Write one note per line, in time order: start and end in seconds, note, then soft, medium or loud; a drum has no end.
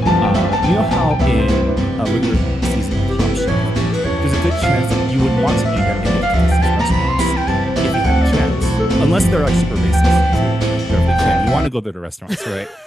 0.02 0.28 G1 loud
0.02 0.25 D3 medium
0.02 0.25 F3 medium
0.02 0.49 A3 medium
0.02 0.49 B3 medium
0.02 0.25 B3 medium
0.02 0.05 G#5 medium
0.02 brush sweep medium
0.02 kick soft
0.02 snare soft
0.06 0.26 D4 medium
0.06 0.50 F4 medium
0.06 0.26 G4 medium
0.06 0.23 A5 loud
0.24 0.34 G5 medium
0.34 0.58 G1 medium
0.34 0.45 D3 medium
0.34 0.45 F3 medium
0.34 0.45 B3 medium
0.34 0.46 D4 medium
0.34 0.46 G4 medium
0.34 0.52 E5 medium
0.34 kick soft
0.34 snare medium
0.34 hi-hat pedal medium
0.49 0.50 G#5 medium
0.49 snare soft
0.53 0.63 A5 loud
0.62 0.87 A1 medium
0.62 0.82 D3 medium
0.62 0.82 F3 medium
0.62 0.82 B3 medium
0.62 0.82 D4 medium
0.62 0.82 G4 medium
0.62 0.80 G5 medium
0.62 brush sweep soft
0.62 kick soft
0.62 snare soft
0.82 0.91 E5 medium
0.88 1.15 B1 medium
0.88 1.02 D3 medium
0.88 1.02 F3 medium
0.88 1.02 B3 medium
0.88 1.02 D4 medium
0.88 1.02 G4 medium
0.88 0.90 G#5 medium
0.88 kick soft
0.88 snare medium
0.88 hi-hat pedal medium
0.93 1.09 A5 medium
1.11 1.20 G5 medium
1.19 1.65 C2 loud
1.19 1.39 C3 medium
1.19 1.39 G3 medium
1.19 1.40 B3 medium
1.19 1.39 B3 medium
1.19 1.41 D4 medium
1.19 1.39 E4 medium
1.19 1.41 E4 medium
1.19 1.40 G4 medium
1.19 1.37 E5 loud
1.19 brush sweep medium
1.19 kick soft
1.19 snare soft
1.39 1.94 C5 medium
1.48 1.59 C3 medium
1.48 1.60 G3 medium
1.48 1.60 B3 medium
1.48 1.60 E4 medium
1.48 1.60 G4 medium
1.48 kick soft
1.48 snare medium
1.48 hi-hat pedal medium
1.66 1.76 B3 medium
1.66 1.76 D4 soft
1.66 1.76 E4 medium
1.76 2.22 G1 medium
1.76 1.96 C3 medium
1.76 1.96 G3 medium
1.76 1.97 B3 medium
1.76 1.97 E4 medium
1.76 1.97 G4 medium
1.76 brush sweep medium
1.76 kick soft
1.76 snare medium
2.05 2.16 C3 medium
2.05 2.16 G3 medium
2.05 2.16 B3 medium
2.05 2.17 E4 medium
2.05 2.17 G4 medium
2.05 hi-hat pedal medium
2.22 snare medium
2.33 2.79 C2 medium
2.33 2.53 C3 medium
2.33 2.53 G3 medium
2.33 2.54 B3 medium
2.33 2.54 E4 medium
2.33 2.54 G4 medium
2.33 kick medium
2.33 crash medium
2.62 2.73 C3 medium
2.62 2.73 G3 medium
2.62 2.74 B3 medium
2.62 2.74 E4 medium
2.62 2.74 G4 medium
2.62 kick soft
2.62 snare medium
2.62 hi-hat pedal medium
2.62 ride medium
2.80 ride soft
2.91 3.36 G1 medium
2.91 3.10 C3 medium
2.91 3.10 G3 medium
2.91 3.11 B3 medium
2.91 3.11 E4 medium
2.91 3.11 G4 medium
2.91 kick soft
2.91 ride medium
3.09 3.21 G4 medium
3.18 3.30 C3 medium
3.18 3.30 G3 medium
3.18 3.30 B3 medium
3.18 3.30 E4 medium
3.18 3.31 G4 loud
3.18 3.36 A4 medium
3.18 kick soft
3.18 snare medium
3.18 hi-hat pedal medium
3.18 ride medium
3.37 3.50 B4 medium
3.47 3.93 A1 medium
3.47 3.67 E3 medium
3.47 3.67 G3 medium
3.47 3.67 C#4 medium
3.47 3.68 E4 medium
3.47 3.68 A4 medium
3.47 3.64 C#5 loud
3.47 kick soft
3.47 ride medium
3.64 3.77 E4 medium
3.75 3.87 E3 medium
3.75 3.87 G3 medium
3.75 3.87 C#4 medium
3.75 3.87 E4 medium
3.75 3.94 G4 medium
3.75 3.87 A4 medium
3.75 kick soft
3.75 snare medium
3.75 hi-hat pedal medium
3.75 ride medium
3.93 4.06 B4 medium
3.93 ride medium
4.03 4.50 E2 medium
4.03 4.24 E3 medium
4.03 4.24 G3 medium
4.03 4.24 C#4 medium
4.03 4.24 E4 medium
4.03 4.25 A4 medium
4.03 4.52 C#5 medium
4.03 kick soft
4.33 4.44 E3 medium
4.33 4.44 G3 medium
4.33 4.44 C#4 medium
4.33 4.45 E4 medium
4.33 4.45 A4 medium
4.33 kick soft
4.33 snare medium
4.33 hi-hat pedal medium
4.33 ride medium
4.51 4.62 E5 medium
4.51 ride medium
4.61 5.07 A1 medium
4.61 4.81 D3 medium
4.61 4.81 A3 medium
4.61 4.82 C4 medium
4.61 4.82 F4 medium
4.61 4.82 A4 medium
4.61 4.73 F5 medium
4.61 kick soft
4.61 ride medium
4.89 5.01 D3 medium
4.89 5.01 A3 medium
4.89 5.01 C4 medium
4.89 5.01 F4 medium
4.89 5.01 A4 medium
4.89 kick soft
4.89 snare medium
4.89 hi-hat pedal medium
4.89 ride medium
5.08 ride medium
5.18 5.43 B1 medium
5.18 5.38 D3 medium
5.18 5.38 A3 medium
5.18 5.38 C4 medium
5.18 5.39 F4 medium
5.18 5.39 A4 medium
5.18 kick soft
5.18 ride medium
5.37 5.50 B4 medium
5.47 5.72 A1 medium
5.47 5.58 D3 medium
5.47 5.58 A3 medium
5.47 5.59 C4 medium
5.47 5.59 F4 medium
5.47 5.59 A4 medium
5.47 5.65 D5 medium
5.47 kick soft
5.47 snare medium
5.47 hi-hat pedal medium
5.47 ride medium
5.65 5.79 E5 medium
5.65 ride soft
5.76 6.22 G1 loud
5.76 5.96 D3 medium
5.76 5.96 F3 medium
5.76 5.96 B3 medium
5.76 5.96 D4 medium
5.76 5.96 G4 medium
5.76 5.94 F5 medium
5.76 kick soft
5.76 ride medium
5.94 6.07 A4 medium
6.04 6.16 D3 medium
6.04 6.16 F3 medium
6.04 6.16 B3 medium
6.04 6.16 D4 medium
6.04 6.16 G4 medium
6.04 6.22 D5 medium
6.04 kick soft
6.04 snare medium
6.04 hi-hat pedal medium
6.04 ride medium
6.22 6.36 F5 medium
6.22 ride soft
6.33 6.79 D2 medium
6.33 6.53 D3 medium
6.33 6.53 F3 medium
6.33 6.53 B3 medium
6.33 6.53 D4 medium
6.33 6.53 G4 medium
6.33 6.51 E5 medium
6.33 kick soft
6.33 ride medium
6.51 6.64 G5 medium
6.62 6.73 D3 medium
6.62 6.73 F3 medium
6.62 6.74 B3 medium
6.62 6.74 D4 medium
6.62 6.74 G4 medium
6.62 6.80 A5 medium
6.62 hi-hat pedal medium
6.79 6.92 A#5 medium
6.79 snare medium
6.90 7.36 C2 medium
6.90 7.10 C3 medium
6.90 7.10 G3 medium
6.90 7.10 B3 medium
6.90 7.10 E4 medium
6.90 7.10 G4 medium
6.90 7.10 B5 medium
6.90 kick medium
6.90 crash medium
7.08 7.21 C6 loud
7.19 7.30 C3 medium
7.19 7.30 G3 medium
7.19 7.30 B3 medium
7.19 7.30 E4 medium
7.19 7.30 G4 medium
7.19 7.39 B5 medium
7.19 kick soft
7.19 snare medium
7.19 hi-hat pedal medium
7.19 ride medium
7.37 7.50 G5 medium
7.37 ride soft
7.47 7.93 G1 medium
7.47 7.67 C3 medium
7.47 7.67 G3 medium
7.47 7.67 B3 medium
7.47 7.67 E4 medium
7.47 7.67 G4 medium
7.47 7.65 A5 medium
7.47 kick soft
7.47 ride medium
7.66 7.78 C5 medium
7.76 7.87 C3 medium
7.76 7.87 G3 medium
7.76 7.87 B3 medium
7.76 7.88 E4 medium
7.76 7.88 G4 medium
7.76 7.93 E5 medium
7.76 kick soft
7.76 snare medium
7.76 hi-hat pedal medium
7.76 ride medium
7.93 8.07 G5 loud
7.93 ride soft
8.04 8.27 D2 loud
8.04 8.24 D3 medium
8.04 8.24 A3 medium
8.04 8.24 C4 medium
8.04 8.25 F#4 medium
8.04 8.24 A4 medium
8.04 8.24 F#5 medium
8.04 kick soft
8.04 ride medium
8.22 8.35 D5 medium
8.32 8.57 C2 medium
8.32 8.44 D3 medium
8.32 8.44 A3 medium
8.32 8.44 C4 medium
8.32 8.44 F#4 medium
8.32 8.44 A4 medium
8.32 8.53 A4 medium
8.32 kick soft
8.32 snare medium
8.32 hi-hat pedal medium
8.32 ride medium
8.51 8.65 F#4 medium
8.61 8.86 B1 medium
8.61 8.81 D3 medium
8.61 8.81 A3 medium
8.61 8.81 C4 medium
8.61 8.79 E4 medium
8.61 8.81 F#4 medium
8.61 8.81 A4 medium
8.61 kick soft
8.61 ride medium
8.79 8.86 A4 loud
8.89 9.14 A1 medium
8.89 9.01 D3 medium
8.89 9.01 A3 medium
8.89 9.01 C4 medium
8.89 9.01 F#4 medium
8.89 9.02 A4 medium
8.89 kick soft
8.89 snare medium
8.89 hi-hat pedal medium
8.89 ride medium
9.08 ride soft
9.17 9.64 G1 loud
9.17 9.38 D3 medium
9.17 9.38 F3 medium
9.17 9.38 B3 medium
9.17 9.38 D4 medium
9.17 9.38 G4 medium
9.17 kick soft
9.17 ride medium
9.47 9.58 D3 medium
9.47 9.58 F3 medium
9.47 9.58 B3 medium
9.47 9.58 D4 medium
9.47 9.59 G4 medium
9.47 kick soft
9.47 snare medium
9.47 hi-hat pedal medium
9.47 ride medium
9.75 10.21 D2 medium
9.75 9.95 D3 medium
9.75 9.96 F3 medium
9.75 9.96 B3 medium
9.75 9.96 D4 medium
9.75 9.96 G4 medium
9.75 kick soft
9.75 ride medium
9.94 10.35 G5 loud
10.04 10.15 D3 medium
10.04 10.15 F3 medium
10.04 10.16 B3 medium
10.04 10.16 D4 medium
10.04 10.16 G4 loud
10.04 kick soft
10.04 snare medium
10.04 hi-hat pedal medium
10.04 ride medium
10.22 ride soft
10.32 10.78 A1 medium
10.32 10.52 E3 medium
10.32 10.52 G3 medium
10.32 10.52 C4 medium
10.32 10.53 E4 medium
10.32 10.53 A4 medium
10.32 10.79 E5 medium
10.32 kick soft
10.32 ride medium
10.60 10.72 E3 medium
10.60 10.72 G3 medium
10.60 10.72 C4 medium
10.60 10.72 E4 medium
10.60 10.73 A4 medium
10.60 kick soft
10.60 snare medium
10.60 hi-hat pedal medium
10.60 ride medium
10.79 ride medium
10.89 11.35 E1 medium
10.89 11.09 E3 medium
10.89 11.09 G3 medium
10.89 11.09 C4 medium
10.89 11.10 E4 medium
10.89 11.10 A4 medium
10.89 kick soft
11.08 11.50 G5 loud
11.18 11.29 E3 medium
11.18 11.29 G3 medium
11.18 11.30 C4 medium
11.18 11.30 E4 medium
11.18 11.30 A4 medium
11.18 kick soft
11.18 snare medium
11.18 hi-hat pedal medium
11.18 ride medium
11.46 11.68 C2 loud
11.46 11.66 C3 medium
11.46 11.66 G3 medium
11.46 11.67 B3 medium
11.46 11.67 E4 medium
11.46 11.67 G4 medium
11.46 11.68 E5 medium
11.46 kick soft
11.46 ride medium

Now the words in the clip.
um, you know how in a regular season of Top Chef, there's a good chance that you would want to eat at any of the contestants' restaurants if you had the chance, unless they're like super racist to Beverly Kim. Right. You want to go to the restaurants, right?